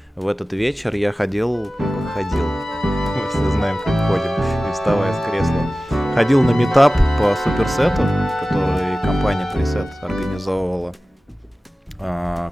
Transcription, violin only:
1.80 A5
2.33 B5
3.87 G5
4.38 A5
5.91 B5
7.99 A5
9.04 G5
9.56 F#5
10.09 D5

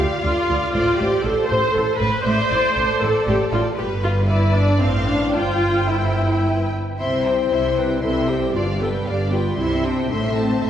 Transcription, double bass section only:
0.24 D2
0.49 D2
0.75 A1
1.00 A1
1.25 A1
1.50 A1
1.75 A1
2.00 A1
2.26 A1
2.51 A1
2.76 A1
3.02 A1
3.27 A1
3.53 A1
3.77 G1
4.82 A1
5.37 G1
7.00 C2
7.52 C2
8.04 C2
8.56 G1
9.07 G1
9.58 C2
10.12 A1
10.64 A1

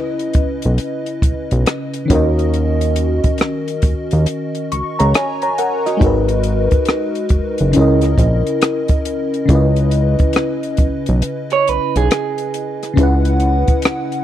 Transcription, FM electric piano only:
Already playing: C#3 C#4 E4 B4 D#5
2.05 D#3 C#4
2.10 F#4 A#4
2.15 D#5
4.72 C#6
4.99 C#5 A#5
5.15 G#5
5.43 C#5 A#5
5.58 A#4 F#5
5.86 F#4 D#5
5.97 G#3 D#4
6.02 F#4 A#4
6.06 B4
7.72 C#3 C#4
7.76 E4 A#4
7.81 D#5
9.46 C#3 C#4
9.50 E4 B4
9.55 D#5
12.94 C#3 C#4
12.98 E4 B4
13.03 F#5

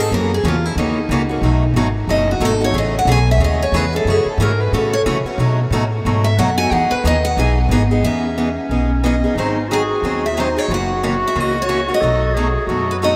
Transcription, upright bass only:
0.11 F#2
0.44 E2
0.76 D#2
1.09 C#2
1.41 B1
1.74 G#1
2.07 F#1
2.40 G#1
2.72 A1
3.05 B1
3.38 D#2
3.72 E2
4.05 F#2
4.25 muted upright bass stroke
4.38 G#2
4.72 A2
5.06 C#3
5.25 muted upright bass stroke
5.38 B2
5.71 A2
6.05 G#2
6.38 F#2
6.71 E2
6.91 muted upright bass stroke
7.04 D#2
7.37 B1
7.69 G#1
8.03 E2
8.69 B1
9.35 G#1
10.02 D#2
10.68 F#1
11.36 C#2
12.02 B1
12.67 F#2

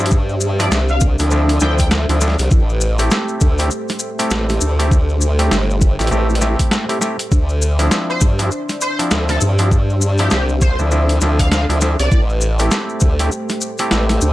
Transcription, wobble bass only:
Already playing: G2
0.71 C2
1.19 D2
1.61 D2
2.09 D2
2.39 C2
2.52 A1
3.42 D2
4.31 A1
4.62 D2
5.52 G1
6.00 A1
6.12 A1
7.32 D2
8.22 G2
9.12 D2
9.42 G2
10.32 C2
10.79 D2
11.22 D2
11.69 D2
12.00 C2
12.12 A1
13.02 D2
13.92 A1
14.22 D2

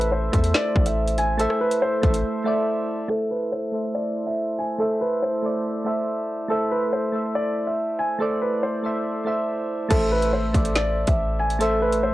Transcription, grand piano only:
0.12 C5
0.54 D5
0.86 E5
1.18 G#5
1.39 A4
1.61 B4
1.82 C5
2.46 E5
3.10 A4
3.31 B4
3.52 C5
3.95 D5
4.27 E5
4.59 G#5
4.80 A4
5.01 B4
5.22 C5
5.86 E5
6.50 A4
6.71 B4
6.93 C5
7.35 D5
7.67 E5
7.99 G#5
8.20 A4
8.42 B4
8.63 C5
9.27 E5
9.91 A4
10.12 B4
10.33 C5
10.76 D5
11.07 E5
11.39 G#5
11.61 A4
11.82 B4
12.03 C5

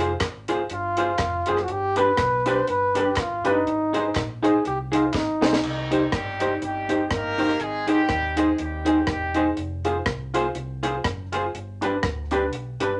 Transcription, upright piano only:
0.00 F4 G#4 C5
0.49 F4 G#4 C5
0.97 F4 G#4 C5
1.47 F4 G#4 C5
1.96 D4 G4 B4
2.46 D4 G4 B4
2.95 D4 G4 B4
3.45 D4 G4 B4
3.94 D#4 G#4 C5
4.43 D#4 G#4 C5
4.92 D#4 G#4 C5
5.42 D#4 G#4 C5
5.91 D#4 G4 C5
6.40 D#4 G4 C5
6.90 D#4 G4 C5
7.39 D#4 G4 C5
7.88 D#4 G#4 C5
8.37 D#4 G#4 C5
8.86 D#4 G#4 C5
9.35 D#4 G#4 C5
9.85 F4 G#4 C5
10.34 F4 G#4 C5
10.83 F4 G#4 C5
11.32 F4 G#4 C5
11.81 D4 G4 B4
12.31 D4 G4 B4
12.81 D4 G4 B4

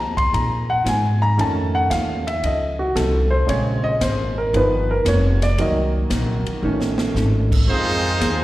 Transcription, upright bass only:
Already playing: D#2
0.34 A#2
0.85 G#2
1.38 F2
1.91 D#2
2.43 C#2
2.95 C2
3.48 A#1
4.01 G#1
4.53 G1
5.05 F1
5.58 C2
6.10 A#1
6.46 muted upright bass stroke
6.63 A1
7.15 G#1
7.68 F2
8.21 D#2

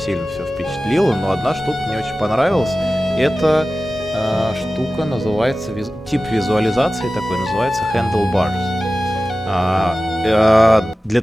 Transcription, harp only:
Already playing: F#1 A3 F#4 A4
0.05 C#5
0.36 F#4
0.66 C#2
0.96 A3
1.28 F#4
1.59 A4
1.89 C#5
2.20 F#4
2.50 F#1
2.80 B3
3.10 G#4
3.40 B4
3.70 C#5
4.00 G#4
4.32 F#1
4.61 B3
4.90 G#4
5.20 B4
5.51 C#5
5.82 G#4
6.12 B1
6.40 B3
6.73 A4
7.02 B4
7.34 C#5
7.62 A4
7.94 F#2
8.24 B3
8.54 A4
8.84 B4
9.15 C#5
9.46 A4
9.76 E2
10.08 B3
10.37 G#4
10.67 B4

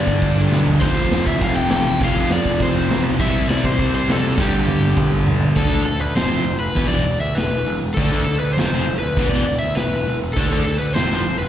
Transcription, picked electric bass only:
0.07 G1
0.22 G1
0.36 G1
0.51 B1
0.66 G1
0.82 F1
0.96 F1
1.11 F1
1.27 D2
1.41 F1
1.70 A1
2.00 F1
2.15 F1
2.29 F2
2.45 F1
2.60 F1
2.75 F1
2.88 A1
3.03 B1
3.20 C2
3.33 C2
3.48 C2
3.64 A1
3.79 C2
4.08 F2
4.38 G1
4.53 G1
4.67 G2
4.82 G1
4.97 G1
5.12 G1
5.27 B1
5.40 G1
5.56 D2
5.69 D2
5.85 D2
6.00 D2
6.15 F1
6.30 F1
6.45 F1
6.59 F1
6.77 E1
6.89 E1
7.05 E1
7.20 D2
7.35 E1
7.51 E1
7.66 E1
7.82 E1
7.98 D2
8.11 D2
8.27 D2
8.42 D2
8.57 F1
8.72 F1
8.87 F1
9.02 D2
9.17 E1
9.32 E1
9.47 E1
9.63 D2
9.77 E1
9.92 E1
10.08 E1
10.22 E1
10.36 D2
10.52 D2
10.67 D2
10.80 D2
10.96 F1
11.11 F1
11.25 F1
11.41 F1

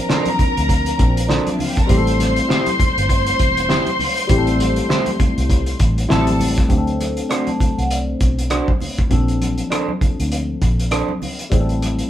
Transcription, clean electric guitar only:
0.09 D4 A4 C5
1.28 D4 A4 C5
2.49 E4 G4 C5
3.69 E4 G4 C5
4.89 E4 G4 C5
6.09 E4 G4 C5
7.29 D4 F#4 C5
8.50 D4 F#4 C5
9.70 D4 A4 C5
10.91 D4 A4 C5

